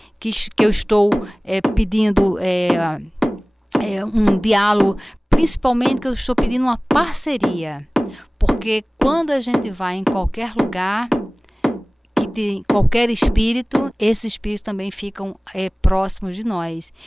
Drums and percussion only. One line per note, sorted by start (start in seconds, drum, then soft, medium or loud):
0.59 kick loud
1.12 kick loud
1.65 kick loud
2.17 kick loud
2.70 kick loud
3.22 kick loud
3.75 kick loud
4.28 kick loud
4.80 kick loud
5.33 kick loud
5.86 kick loud
6.38 kick loud
6.91 kick loud
7.44 kick loud
7.96 kick loud
8.49 kick loud
9.01 kick loud
9.54 kick loud
10.07 kick loud
10.59 kick loud
11.12 kick loud
11.64 kick medium
12.17 kick loud
12.70 kick loud
13.22 kick loud
13.75 kick loud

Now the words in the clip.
que, que eu estou é, pedindo é, é, um diálogo, principalmente que eu estou pedindo uma parceria. Porque quando a gente vai em qualquer lugar, que tem qualquer espírito, esses espíritos também ficam é, próximos de nós.